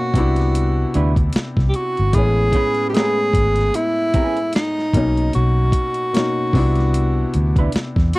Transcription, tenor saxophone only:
Already playing: F#4
1.69 G4
1.75 F#4
2.15 G#4
2.89 G4
2.95 G#4
3.75 E4
4.55 D#4
5.35 F#4
8.15 F#4

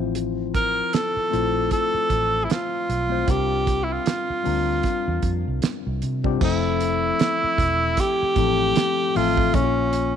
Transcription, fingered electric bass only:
Already playing: A1
1.17 muted fingered electric bass stroke
1.34 A#1
1.94 muted fingered electric bass stroke
2.11 A1
2.89 B1
3.28 C2
4.30 muted fingered electric bass stroke
4.46 D2
5.08 E2
5.23 F2
5.48 C2
5.87 C2
6.03 C3
6.42 F1
7.44 muted fingered electric bass stroke
7.59 E1
8.23 muted fingered electric bass stroke
8.37 A1
9.16 A1
9.55 A#1

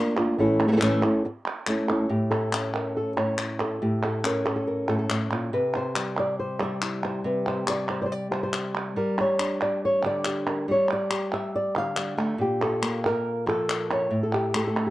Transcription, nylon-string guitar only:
Already playing: A#3 D4 F4 A#4
0.17 A#3 D4 F4 A#4
0.38 A2 E3 A3 C#4 E4 A4
0.68 E3 A3 C#4 E4 A4
0.72 E3 A3 C#4 E4 A4
0.76 E3 A3 C#4 E4 A4
0.81 A2 E3 A3 C#4 E4 A4
1.03 A3 C#4 E4 A4
1.25 muted nylon-string guitar stroke
1.67 A3 C#4 E4 A4
1.89 A3 C#4 E4 A4
2.09 A2 G4
2.31 A4
2.52 C#4
2.74 A#4
2.97 A4
3.17 A2 C#5
3.61 A4
3.82 A2 G4
4.05 A4
4.24 C#4 A#4
4.46 A4
4.56 A4
4.67 A#4
4.89 A2 A4
4.98 A4
5.10 A2
5.31 A#2
5.53 C3 B4
5.76 C5
5.95 G3
6.19 D5
6.39 C5
6.59 G3 E5
6.82 E4
7.05 C5
7.24 C3 B4
7.47 C5
7.67 G3 D5
7.90 C5
8.02 C5 D5
8.06 C5
8.12 D5
8.31 G3 C5
8.43 C5
8.96 G3 A#4
9.20 C#5
9.39 D4
9.62 D5
9.85 C#5
10.03 D3 D5
10.26 G4
10.46 A#4
10.68 G3 C#5
10.93 D5
11.11 G4
11.33 E5
11.55 D5
11.75 D3 F5
11.97 G3
12.17 A3
12.38 A#2 G4
12.63 A4
12.82 A#3
13.06 A#4
13.46 F3 A4
13.92 C#5
14.11 A2
14.23 A4
14.34 G4
14.54 A3 A4
14.67 A4
14.87 G4

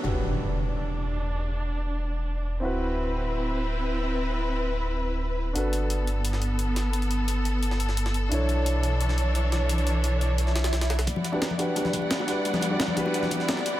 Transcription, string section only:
0.04 D4
2.63 C4 E4 B4
5.56 B3 A4
8.32 E3 D4 C#5
11.07 G3 E4 D5 F#5
13.66 C4 B4

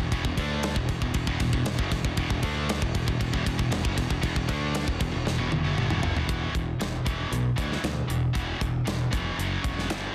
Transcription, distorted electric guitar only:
0.00 E2 B2
0.12 E2 B2
0.24 E2 B2
0.37 D3 A3 D4
0.77 E2 B2
0.89 E2 B2
1.02 E2 B2
1.15 E2 B2
1.27 E2 B2
1.41 E2 B2
1.53 E2 B2
1.66 E2 B2
1.79 F#2 C#3
1.92 E2 B2
2.05 E2 B2
2.17 E2 B2
2.30 E2 B2
2.43 D3 A3 D4
2.82 E2 B2
2.95 E2 B2
3.07 E2 B2
3.20 E2 B2
3.33 E2 B2
3.45 E2 B2
3.58 E2 B2
3.71 E2 B2
3.83 F#2 C#3
3.96 E2 B2
4.09 E2 B2
4.21 E2 B2
4.35 E2 B2
4.47 D3 A3 D4
4.87 E2 B2
4.99 E2 B2
5.12 E2 B2
5.25 E2 B2
5.38 E2 B2
5.51 E2 B2
5.64 F#2 C#3
5.77 G2 D3
5.89 E2 B2
6.02 G2 D3
6.16 E2 B2
6.28 E2 B2 E3
6.54 E2 B2
6.80 E2 B2
7.05 E2 B2 E3
7.31 E2 B2
7.56 E2 B2 E3
7.82 E2 B2
8.08 E2 B2
8.34 E2 B2 E3
8.61 E2 B2
8.86 E2 B2
9.11 E2 B2 E3
9.37 F#2 C#3 F#3
9.63 F#2 C#3 F#3
9.89 G2 D3 G3

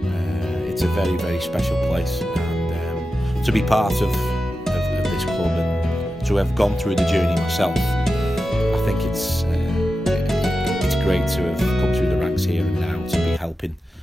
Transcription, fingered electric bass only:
0.02 F#2
0.80 E2
1.58 B1
2.35 E2
3.13 B1
3.90 B1
4.67 F#1
5.45 E2
6.22 B1
6.98 E2
7.75 B1
8.52 A1
9.29 E1
10.06 F#1
10.83 C#2
11.60 B1
12.36 F#2
13.14 E2

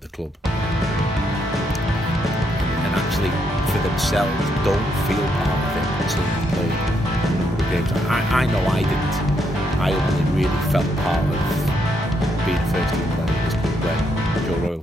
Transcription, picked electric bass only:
0.46 A1
0.62 A1
0.81 A1
0.99 A1
1.17 G2
1.53 E1
1.70 A1
1.89 A1
2.06 A1
2.25 A1
2.42 A1
2.61 E2
2.77 E2
2.96 A1
3.14 G1
3.32 G1
3.49 G1
3.67 G1
3.86 G1
4.04 E2
4.39 D2
4.57 G1
4.74 G1
4.93 G1
5.11 G1
5.28 G1
5.46 D2
5.63 D2
5.81 G1
5.99 A1
6.17 A1
6.35 A1
6.53 A1
6.71 A1
6.88 A1
7.07 A1
7.23 E2
7.42 A1
7.60 A1
7.78 A1
7.96 A1
8.13 A1
8.31 A1
8.49 A1
8.66 A1
8.84 G1
9.02 G1
9.20 G1
9.37 G1
9.55 G1
9.74 G1
9.90 G1
10.08 D2
10.26 G1
10.44 G1
10.61 G1
10.79 G1
10.97 G1
11.15 G1
11.32 G1
11.50 G1
11.68 A1
11.85 A1
12.03 A1
12.21 A1
12.39 A1
12.57 A1
12.73 A1
12.92 E2
13.10 A1
13.28 A1
13.45 A1
13.63 A1
13.82 A1
14.00 A1
14.17 A1
14.34 E2
14.53 C#2

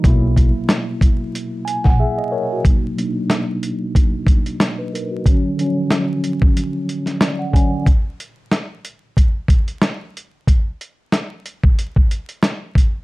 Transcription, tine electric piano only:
0.02 B2 F#3 A#3 E4
1.65 G#5
1.84 F#5
2.00 G#4 E5
2.18 D#5
2.32 A#4 C#5
2.53 F#4
2.63 B2 F#3 A#3 D#4
2.95 B2 F#3 A#3
2.99 D4
3.05 D#4
4.60 D#5
4.78 B4
4.93 A#4
5.11 F#4
5.25 D3 F#3 C#4
5.57 D3 F3 C#4
5.65 F#3
7.21 D5
7.39 F#5
7.51 D3 F#3 C#4 G#5

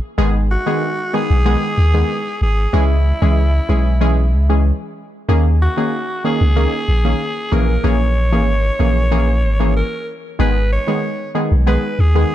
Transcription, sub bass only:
0.18 G#1
1.30 B1
1.78 D#2
2.41 G#1
2.73 C#2
3.22 C#2
3.69 B1
4.33 C#2
5.29 D#2
6.41 C#2
6.88 A#1
7.52 A#1
7.84 A#1
8.33 G#1
8.80 A#1
9.44 G#1
10.39 G#1
11.52 B1
11.99 D#2

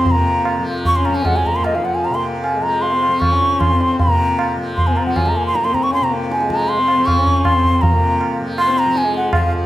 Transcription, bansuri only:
0.06 C6
0.11 A#5
0.86 C#6
0.96 C6
1.05 A#5
1.15 G#5
1.26 F#5
1.36 G#5
1.46 A#5
1.56 C6
1.65 D#5
1.75 F5
1.85 F#5
1.95 G#5
2.05 A#5
2.14 C6
2.44 G#5
2.63 A#5
2.81 C6
3.20 C#6
3.60 C6
4.00 A#5
4.77 C6
4.87 G#5
4.96 A#5
5.06 F#5
5.16 G#5
5.26 A#5
5.36 G#5
5.46 C6
5.55 A#5
5.64 C6
5.75 A#5
5.83 C#6
5.94 C6
6.04 A#5
6.32 G#5
6.50 A#5
6.69 C6
7.06 C#6
7.45 C6
7.82 A#5
8.59 C6
8.79 A#5
8.97 G#5
9.17 F#5
9.34 F5

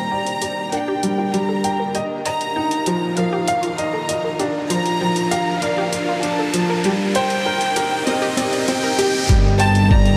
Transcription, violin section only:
Already playing: A#5
0.72 G5
1.34 A#5
2.26 A#5
3.19 F5
3.80 A#5
4.69 A#5
5.62 F5
6.23 A5
7.15 G5
8.07 D#5
8.69 G5
9.60 A5
9.91 A#5

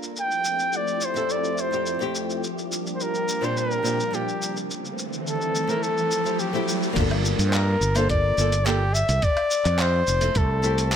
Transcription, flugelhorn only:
0.21 G5
0.76 D5
1.05 C5
1.31 D5
1.60 C5
2.95 C5
3.02 A#4
3.44 C5
3.58 A#4
4.15 G4
5.29 A4
5.70 A#4
5.83 A4
6.40 G4
7.48 C5
7.54 A#4
7.97 C5
8.10 D5
8.65 G4
8.94 E5
9.24 D5
9.81 C5
10.37 A4

